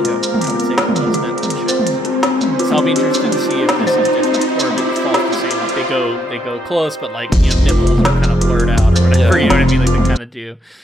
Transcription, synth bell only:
X:1
M:4/4
L:1/8
Q:"Swing 16ths" 1/4=165
K:Fm
V:1 name="Synth bell"
z2 F z A F F z | z c2 C3 F z | G2 F z2 c2 C- | C2 F z G2 F z |
z8 | z2 F z A2 F z | z c2 C3 F z |]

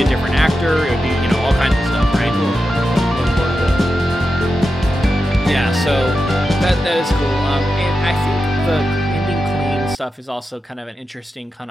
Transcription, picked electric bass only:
X:1
M:4/4
L:1/8
Q:1/4=144
K:Gmix
V:1 name="Picked electric bass" clef=bass
F,,, F,,, F,,,2 F,,, F,,, F,,, C,, | _B,,,2 B,,, G,, B,,, B,,, B,,, E,,, | F,,, F,,, F,,,2 F,,, F,,, F,,, ^F,,, | G,,,2 G,,, F,, G,,, G,,, G,,, G,,, |
G,,, z G,,,6- | G,,,8 |]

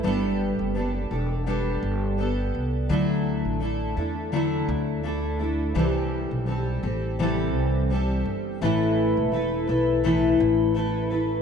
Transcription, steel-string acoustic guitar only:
X:1
M:4/4
L:1/8
Q:"Swing 16ths" 1/4=84
K:G
V:1 name="Steel-string acoustic guitar"
[G,B,DGA]2 [B,DGA] [DGA] [G,B,DGA]2 [B,DGA]2 | [D,F,A,DEA]2 [A,DEA] [A,DEA] [D,F,A,DEA]2 [A,DEA] [A,DEA] | [C,E,G,CGA]2 [G,CGA] [G,CGA] [C,E,G,CGA]2 [G,CGA]2 | [A,,E,A,EAB]2 [A,EAB] [A,EAB] [A,,E,A,EAB]2 [A,EAB] [A,EAB] |]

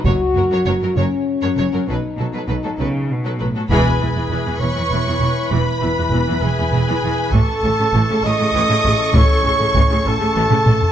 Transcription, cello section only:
X:1
M:6/8
L:1/16
Q:3/8=66
K:Cblyd
V:1 name="Cello section" clef=bass
G,, z G,, G,, G,, G,, G,, z2 G,, G,, G,, | C, z C, C, C, C, D,2 C,2 =A,,2 | [K:E] E,, z E,, E,, E,, E,, E,, E,, E,, E,, E,, z | E,, z E,, E,, E,, E,, E,, E,, E,, E,, E,, z |
A,, z A,, A,, A,, A,, A,, A,, A,, A,, A,, z | A,, z A,, A,, A,, A,, A,, A,, A,, A,, A,, z |]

